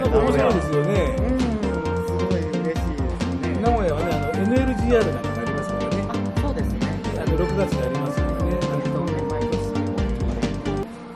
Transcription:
<<
  \new Staff \with { instrumentName = "Analog synth lead" } { \time 4/4 \key g \minor \tempo 4 = 133 a'4 d''8 d''8 c''4 r8 bes'8~ | bes'4. r2 r8 | r8 d''16 f''8. g''4~ g''16 d''8. d''8~ | d''2~ d''8 r4. |
a'4 c''8. d''8. c''4. | bes'2. r8 g'8 | }
  \new Staff \with { instrumentName = "Synth pluck" } { \time 4/4 \key g \minor <c' d' f' a' c''>8 r16 <c' d' f' a' d''>8 r16 <c' d' f' a' c''>16 r16 <c' d' f' a' c''>8 r8 <c' d' f' a' c''>16 r16 <c' d' f' a' c''>16 r16 | <bes c' f' bes' c''>8 r16 <bes c' f' bes' c''>8 r16 <bes c' f' bes' c''>16 r16 <bes c' f' bes' c''>8 r8 <bes c' f' bes' c''>16 r16 <bes c' f' bes' c''>16 r16 | <bes d' g' a' bes'>8 r16 <bes d' g' a' c''>8 r16 <bes d' g' a' bes'>16 r16 <bes d' g' a' bes'>8 r8 <bes d' g' a' bes'>16 r16 <bes d' g' a' bes'>16 r16 | <bes d' g' a' bes'>8 r16 <bes d' g' a' bes'>8 r16 <bes d' g' a' c''>16 r16 <bes d' g' a' bes'>8 r8 <bes d' g' a' c''>16 r16 <bes d' g' a' bes'>16 r16 |
<c' d' f' a' c''>8 r16 <c' d' f' a' c''>8 r16 <c' d' f' a' c''>16 r16 <c' d' f' a' c''>8 r8 <c' d' f' a' c''>16 r16 <c' d' f' a' c''>16 r16 | <bes d' g' bes' d''>8 r16 <bes d' g' bes' d''>8 r16 <bes d' g' bes' f''>16 r16 <bes d' g' bes' d''>8 r8 <bes d' g' bes' d''>16 r16 <bes d' g' bes' d''>16 r16 | }
  \new Staff \with { instrumentName = "Analog synth pad" } { \time 4/4 \key g \minor << { r1 | r1 | bes1~ | bes1 |
d'1~ | d'1 | } \\ { r1 | r1 | <g a>1~ | <g a>1 |
<f c'>1 | <g bes>1 | } >> }
  \new Staff \with { instrumentName = "Analog synth bass" } { \clef bass \time 4/4 \key g \minor d,8 d,8 d,8 d8 d,8 d,8 d,8 d,8 | f,8 f,8 f,8 f8 f,8 f,8 f,8 f,8 | g,,8 g,,8 g,,8 g,8 g,,8 g,,8 g,,8 g,,8 | g,,8 g,,8 g,,8 g,8 g,,8 g,,8 g,,8 g,,8 |
d,8 d,8 d,8 d8 d,8 d,8 d,8 d,8 | g,,8 g,,8 g,,8 g,8 g,,8 g,,8 g,,8 g,,8 | }
  \new DrumStaff \with { instrumentName = "Drums" } \drummode { \time 4/4 <hh bd>16 hh16 hh16 hh16 <hh sn>16 hh16 hh16 hh16 <hh bd>16 hh16 <hh bd>16 hh16 <hc hh sn>16 hh16 hho16 hh16 | hh16 hh16 hh16 hh16 <hh sn>16 hh16 hh16 hh16 <hh bd>16 hh16 <hh bd>16 hh16 <hc hh sn>16 hh16 hh16 hh16 | <hh bd>16 hh16 hh16 hh16 <hh sn>16 hh16 hh16 hh16 <hh bd>16 hh16 <hh bd>16 hh16 <hc hh sn>16 hh16 hho16 hh16 | hh16 hh16 hh16 hh16 <hh sn>16 hh16 hh16 hh16 <hh bd>16 hh16 <hh bd>16 hh16 <hc hh sn>16 hh16 hho16 hh16 |
<hh bd>16 hh16 hh16 hh16 <hh sn>16 hh16 hh16 hh16 <hh bd>16 hh16 <hh bd>16 hh16 <hc hh sn>16 hh16 hho16 hh16 | hh16 hh16 hh16 hh16 <hh sn>16 hh16 hh16 hh16 <hh bd>16 hh16 <hh bd>16 hh16 <hc hh sn>16 hh16 hh16 hh16 | }
>>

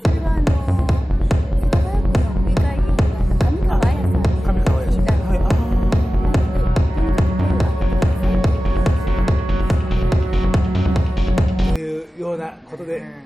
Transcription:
<<
  \new Staff \with { instrumentName = "Ambient pad" } { \clef bass \time 4/4 \tempo 4 = 143 fis1~ | fis1~ | fis1~ | fis1~ |
fis1~ | fis1~ | fis1 | }
  \new Staff \with { instrumentName = "Analog synth bass" } { \clef bass \time 4/4 r8 fis,,16 fis,,16 r8 fis,16 cis,16 r8 fis,,16 fis,,16 r8 fis,,16 fis,,16 | r8 fis,,16 fis,,16 r8 fis,,16 fis,,16 r8 fis,,16 fis,,16 r8 e,,16 e,,16 | r8 fis,,16 fis,,16 r8 fis,16 cis,16 r8 fis,,16 fis,,16 r8 fis,,16 fis,,16 | r8 fis,,16 fis,,16 r8 fis,,16 fis,,16 r8 fis,,16 fis,,16 r8 e,,16 e,,16 |
r8 fis,,16 fis,,16 r8 fis,16 cis,16 r8 fis,,16 fis,,16 r8 fis,,16 fis,,16 | r8 fis,,16 fis,,16 r8 fis,,16 fis,,16 r8 fis,,16 fis,,16 r8 e,,16 e,,16 | r8 fis,,16 fis,,16 r8 fis,16 cis,16 r8 fis,,16 fis,,16 r8 fis,,16 fis,,16 | }
  \new DrumStaff \with { instrumentName = "Drums" } \drummode { \time 4/4 bd16 hh16 hh16 hh16 bd16 hh16 hh8 bd16 hh16 hh16 hh16 bd16 hh16 hh16 hh16 | bd16 hh16 hh16 hh16 bd16 hh16 hh16 hh16 bd16 hh16 hh16 hh16 bd16 hh16 hh16 hh16 | bd16 hh16 hh16 hh16 bd16 hh16 hh16 hh16 <hh bd>16 hh16 hh16 hh16 <hh bd>16 hh16 hh16 hh16 | <hh bd>16 hh16 hh16 hh16 bd16 hh16 hh16 hh16 <hh bd>16 hh16 hh16 hh16 <hh bd>16 hh16 hh16 hh16 |
<hh bd>16 hh16 hho16 hh16 <hh bd>16 hh16 hho16 hh16 <hh bd>16 hh16 hho16 hh16 <hh bd>16 hh16 hho16 hh16 | <hh bd>16 hh16 hho16 hh16 <hh bd>16 hh16 hho16 hh16 <hh bd>16 hh16 hho16 hh16 <hh bd>16 hh16 hho16 hh16 | <hh bd>16 hh16 hho16 hh16 <hh bd>16 hh16 hho16 hh16 <hh bd>16 hh16 hho16 hh16 <hh bd>16 hh16 hho16 hh16 | }
>>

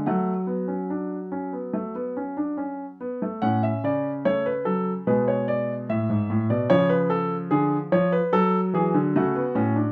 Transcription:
<<
  \new Staff \with { instrumentName = "Grand piano" } { \time 4/4 \key fis \minor \tempo 4 = 73 fis''2.~ fis''8 r8 | fis''16 e''16 d''8 cis''16 b'16 a'8 b'16 cis''16 d''8 e''8. d''16 | cis''16 b'16 a'8 gis'8 cis''16 b'16 a'8 gis'8 fis'4 | }
  \new Staff \with { instrumentName = "Grand piano" } { \clef bass \time 4/4 \key fis \minor << { a8 b16 cis'16 d'8 cis'16 b16 a16 b16 cis'16 d'16 cis'8 b16 a16 | cis'4 a8 fis8 gis2 | eis2 r4 a16 b16 cis'16 d'16 | } \\ { fis2.~ fis8 r8 | a,8 cis4. b,4 a,16 gis,16 a,16 b,16 | cis4 d8 eis8 fis8 e16 d16 cis8 a,8 | } >> }
>>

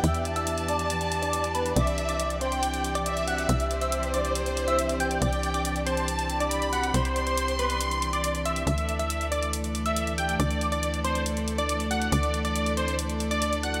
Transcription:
<<
  \new Staff \with { instrumentName = "Digital synth lead" } { \time 4/4 \key c \lydian \tempo 4 = 139 e'''8. e'''8. d'''8 r8. d'''8. b''8 | d'''8. d'''8. c'''8 r8. d'''8. fis'''8 | e'''8. e'''8. d'''8 r8. e'''8. g'''8 | d'''8. d'''8. c'''8 r8. d'''8. fis'''8 |
c'''8. c'''8. b''8 r8. d'''8. e'''8 | e'''8. e'''8. d'''8 r8. e'''8. g'''8 | d'''8. d'''8. c'''8 r8. d'''8. fis'''8 | d'''8. d'''8. c'''8 r8. d'''8. fis'''8 | }
  \new Staff \with { instrumentName = "Violin section" } { \time 4/4 \key c \lydian g''8 a''2.~ a''8 | e''4. g''4. e''4~ | e''8 c''2.~ c''8 | g''4. a''4. b''4~ |
b''8 c'''2.~ c'''8 | r1 | r1 | r1 | }
  \new Staff \with { instrumentName = "Supersaw synth" } { \time 4/4 \key c \lydian e''8. e''8. d''8 r8. d''8. b'8 | d''8. d''8. c''8 r8. d''8. fis''8 | e''8. e''8. d''8 r8. e''8. g''8 | d''8. d''8. c''8 r8. d''8. fis''8 |
c''8. c''8. b'8 r8. d''8. e''8 | e''8. e''8. d''8 r8. e''8. g''8 | d''8. d''8. c''8 r8. d''8. fis''8 | d''8. d''8. c''8 r8. d''8. fis''8 | }
  \new Staff \with { instrumentName = "String section" } { \time 4/4 \key c \lydian << { <e d' d''>1~ | <e d' d''>1~ | <e d' d''>1~ | <e d' d''>1~ |
<e d' d''>1 | <e d' d''>1~ | <e d' d''>1~ | <e d' d''>1 | } \\ { <b g'>1 | <c' g'>1~ | <c' g'>1~ | <c' g'>1~ |
<c' g'>1 | <a a'>1~ | <a a'>1~ | <a a'>1 | } >> }
  \new Staff \with { instrumentName = "Analog synth bass" } { \clef bass \time 4/4 \key c \lydian e,1 | c,1 | c,1 | c,1 |
c,1 | d,1 | d,1 | d,1 | }
  \new DrumStaff \with { instrumentName = "Drums" } \drummode { \time 4/4 hh16 hh16 hh16 hh16 hh16 hh16 hh16 hh16 hh16 hh16 hh16 hh16 hh16 hh16 hh16 hh16 | hh16 hh16 hh16 hh16 hh16 hh16 hh16 hh16 hh16 hh16 hh16 hh16 hh16 hh16 hh16 hh16 | hh16 hh16 hh16 hh16 hh16 hh16 hh16 hh16 hh16 hh16 hh16 hh16 hh16 hh16 hh16 hh16 | hh16 hh16 hh16 hh16 hh16 hh16 hh16 hh16 hh16 hh16 hh16 hh16 hh16 hh16 hh16 hh16 |
hh16 hh16 hh16 hh16 hh16 hh16 hh16 hh16 hh16 hh16 hh16 hh16 hh16 hh16 hh16 hh16 | hh16 hh16 hh16 hh16 hh16 hh16 hh16 hh16 hh16 hh16 hh16 hh16 hh16 hh16 hh16 hh16 | hh16 hh16 hh16 hh16 hh16 hh16 hh16 hh16 hh16 hh16 hh16 hh16 hh16 hh16 hh16 hh16 | hh16 hh16 hh16 hh16 hh16 hh16 hh16 hh16 hh16 hh16 hh16 hh16 hh16 hh16 hh16 hh16 | }
>>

